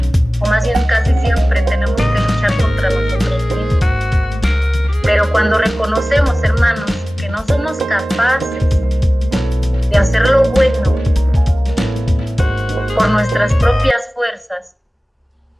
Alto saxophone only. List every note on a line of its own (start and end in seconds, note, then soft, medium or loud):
2.00 2.51 D#5 loud
2.49 2.62 C#5 loud
2.60 3.17 A#4 loud
3.15 3.22 G4 medium
3.21 3.81 G#4 medium
3.81 4.39 F#4 medium
4.44 4.85 A#4 medium
4.89 4.95 G4 medium
4.94 5.04 G#4 medium
5.05 5.62 G#4 medium
12.39 12.85 F#4 medium
12.90 13.02 G#4 medium
13.01 13.50 C5 medium
13.50 13.60 C#5 medium
13.62 13.91 D#5 loud